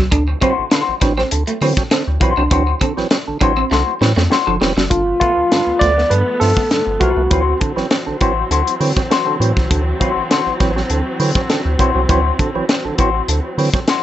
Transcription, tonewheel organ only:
0.12 0.24 D3 medium
0.41 0.53 F#3 medium
0.41 0.53 C4 medium
0.72 0.83 D3 medium
1.02 1.13 E3 medium
1.02 1.13 F#3 medium
1.02 1.13 C4 medium
1.18 1.23 F#3 soft
1.18 1.23 C4 medium
1.32 1.43 D3 medium
1.62 1.73 E3 medium
1.62 1.73 F#3 medium
1.62 1.74 C4 medium
1.78 1.83 F#3 soft
1.78 1.83 C4 soft
1.92 2.03 D3 medium
2.22 2.33 E3 medium
2.22 2.33 F#3 medium
2.22 2.34 C4 medium
2.38 2.43 F#3 soft
2.38 2.43 C4 soft
2.51 2.63 E3 medium
2.51 2.63 F#3 medium
2.51 2.63 C4 loud
2.82 2.93 D3 medium
2.97 3.08 E3 medium
2.97 3.08 F#3 medium
2.97 3.08 C4 medium
3.12 3.18 F#3 soft
3.12 3.18 C4 soft
3.28 3.38 D3 medium
3.41 3.53 E3 medium
3.41 3.53 F#3 medium
3.41 3.53 C4 medium
3.72 3.83 D3 medium
4.01 4.13 E3 medium
4.01 4.13 F#3 medium
4.01 4.13 C4 medium
4.17 4.23 F#3 soft
4.17 4.23 C4 soft
4.31 4.38 F#3 soft
4.31 4.38 C4 soft
4.47 4.57 D3 medium
4.61 4.73 E3 medium
4.61 4.73 F#3 medium
4.61 4.73 C4 medium
4.91 5.03 G2 soft
4.91 5.03 D3 medium
5.21 5.33 A3 medium
5.21 5.33 B3 medium
5.51 5.63 G2 medium
5.51 5.63 D3 medium
5.81 5.92 F3 medium
5.81 5.93 A3 medium
5.81 5.93 B3 medium
5.97 6.03 A3 soft
5.97 6.03 B3 soft
6.11 6.23 G2 medium
6.11 6.23 D3 medium
6.41 6.53 F3 medium
6.41 6.53 A3 medium
6.41 6.53 B3 medium
6.57 6.63 A3 soft
6.57 6.63 B3 soft
6.71 6.83 G2 medium
6.71 6.83 D3 medium
7.00 7.12 F3 medium
7.00 7.13 A3 medium
7.00 7.13 B3 medium
7.16 7.22 A3 soft
7.16 7.22 B3 soft
7.30 7.42 E3 medium
7.30 7.42 F#3 medium
7.30 7.43 C4 medium
7.60 7.72 D3 medium
7.76 7.87 E3 medium
7.76 7.87 F#3 medium
7.76 7.87 C4 medium
7.91 7.97 F#3 soft
7.91 7.97 C4 soft
8.07 8.17 D3 medium
8.21 8.33 E3 medium
8.21 8.33 F#3 medium
8.21 8.33 C4 medium
8.51 8.63 D3 medium
8.80 8.92 E3 medium
8.80 8.92 F#3 medium
8.80 8.93 C4 medium
8.97 9.03 F#3 soft
8.97 9.02 C4 soft
9.10 9.17 F#3 soft
9.10 9.17 C4 soft
9.27 9.37 D3 medium
9.40 9.52 E3 medium
9.40 9.52 F#3 medium
9.40 9.52 C4 medium
9.71 9.82 D3 medium
10.00 10.12 F#3 medium
10.00 10.12 C4 medium
10.31 10.42 D3 medium
10.60 10.72 E3 medium
10.60 10.72 F#3 medium
10.60 10.72 C4 medium
10.76 10.82 F#3 soft
10.76 10.82 C4 soft
10.90 11.02 D3 medium
11.20 11.31 E3 medium
11.20 11.31 F#3 medium
11.20 11.32 C4 medium
11.36 11.42 F#3 soft
11.36 11.42 C4 soft
11.50 11.61 D3 medium
11.79 11.91 E3 medium
11.79 11.91 F#3 medium
11.79 11.91 C4 medium
11.95 12.01 F#3 soft
11.95 12.01 C4 soft
12.09 12.21 E3 medium
12.09 12.21 F#3 medium
12.09 12.21 C4 loud
12.39 12.51 D3 medium
12.55 12.65 E3 medium
12.55 12.65 F#3 medium
12.55 12.65 C4 medium
12.70 12.76 F#3 soft
12.70 12.76 C4 soft
12.85 12.95 D3 medium
12.98 13.10 E3 medium
12.98 13.10 F#3 medium
12.98 13.10 C4 medium
13.29 13.40 D3 medium
13.58 13.70 E3 medium
13.58 13.70 F#3 medium
13.58 13.70 C4 medium
13.75 13.80 F#3 soft
13.75 13.80 C4 soft

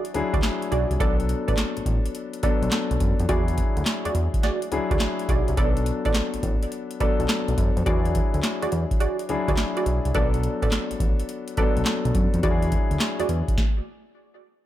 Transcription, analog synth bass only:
0.15 0.22 D2 soft
0.34 0.40 D2 medium
0.72 0.85 B1 medium
0.91 0.97 C2 medium
1.00 1.34 B1 loud
1.48 1.55 A1 medium
1.77 1.80 A1 soft
1.86 1.99 A1 medium
2.43 2.51 B1 soft
2.62 2.69 B1 medium
2.91 2.98 B1 medium
3.00 3.14 F#2 medium
3.19 3.26 F2 medium
3.29 3.63 E2 loud
3.77 3.83 D2 medium
4.05 4.09 E2 soft
4.15 4.28 E2 medium
4.72 4.79 D2 soft
4.91 4.98 D2 medium
5.29 5.42 B1 medium
5.48 5.55 C2 medium
5.58 5.91 B1 loud
6.05 6.12 A1 medium
6.34 6.38 A1 soft
6.43 6.57 A1 medium
7.01 7.08 B1 soft
7.20 7.26 B1 medium
7.48 7.55 B1 medium
7.58 7.71 F#2 medium
7.77 7.83 F2 medium
7.86 8.20 E2 loud
8.34 8.41 D2 medium
8.63 8.66 E2 soft
8.72 8.85 E2 medium
9.29 9.37 D2 medium
9.48 9.55 D2 medium
9.86 10.00 B1 medium
10.05 10.12 C2 medium
10.15 10.48 B1 loud
10.63 10.69 A1 loud
10.91 10.95 A1 soft
11.00 11.14 A1 medium
11.58 11.65 B1 soft
11.77 11.83 B1 medium
12.05 12.12 B1 medium
12.14 12.28 F#2 medium
12.34 12.41 F2 medium
12.43 12.77 E2 loud
12.91 12.98 D2 medium
13.20 13.23 E2 soft
13.29 13.43 E2 medium

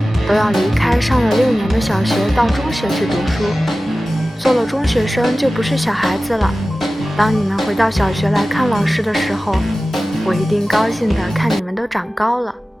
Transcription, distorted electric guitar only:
0.05 0.14 A2 medium
0.16 0.32 A2 medium
0.16 0.34 A3 loud
0.33 0.42 A2 medium
0.43 0.53 A2 medium
0.53 0.62 G2 medium
0.53 0.63 G3 loud
0.64 0.79 A2 medium
0.83 0.92 E3 medium
0.83 0.93 E4 loud
0.93 1.02 A2 medium
1.03 1.11 A2 medium
1.12 1.30 A2 medium
1.12 1.32 A3 loud
1.31 1.40 A2 medium
1.42 1.51 A2 medium
1.51 1.61 D3 medium
1.51 1.61 D4 loud
1.61 1.69 A2 medium
1.71 1.81 A2 medium
1.83 muted distorted electric guitar stroke medium
1.92 2.00 A2 medium
2.01 2.16 A2 medium
2.29 2.39 C3 medium
2.29 2.39 C4 loud
2.40 2.49 A2 medium
2.40 2.49 A3 medium
2.50 2.69 C3 medium
2.50 2.69 C4 loud
2.71 2.89 D#3 medium
2.71 2.89 D#4 medium
2.90 3.08 A2 medium
2.90 3.08 A3 loud
3.09 3.28 C3 medium
3.09 3.28 C4 loud
3.29 3.44 A2 medium
3.29 3.44 E3 medium
3.29 3.45 A3 medium
3.87 4.02 A2 loud
3.87 4.03 E3 medium
3.87 4.03 A3 medium
4.85 5.00 A2 medium
4.85 5.01 E3 medium
4.85 5.01 A3 medium
5.45 5.60 A2 medium
5.45 5.60 E3 loud
5.45 5.60 A3 loud
6.42 6.57 G2 medium
6.42 6.57 D3 medium
6.42 6.58 G3 medium
6.99 7.15 G2 medium
6.99 7.16 D3 loud
6.99 7.16 G3 medium
7.95 8.12 G2 medium
7.95 8.13 D3 loud
7.95 8.13 G3 medium
8.54 8.71 G2 medium
8.54 8.71 D3 loud
8.54 8.71 G3 loud
9.53 9.69 A2 medium
9.53 9.69 E3 medium
9.53 9.70 A3 medium
10.13 10.29 A2 medium
10.13 10.29 E3 loud
10.13 10.29 A3 medium
11.08 11.25 A2 medium
11.08 11.26 E3 medium
11.08 11.26 A3 loud

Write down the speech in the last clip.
都要离开上了六年的小学，到中学去读书。做了中学生就不是小孩子了。当你们回到小学来看老师的时候，我一定高兴的看你们都长高了，